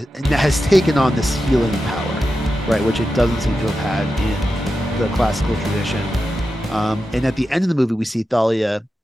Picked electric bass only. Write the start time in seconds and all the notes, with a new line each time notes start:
0.25 D2
0.74 D2
0.98 D2
1.23 D2
1.48 B2
1.72 D2
1.97 D2
2.22 D2
2.70 D2
2.95 D2
3.20 D2
3.44 B2
3.69 D2
3.93 D2
4.17 G1
4.67 G1
4.92 G1
5.16 G1
5.41 E2
5.65 G1
5.89 G1
6.14 A1
6.64 A1
6.90 A1
7.13 A1
7.37 G2
7.63 A1
7.87 A1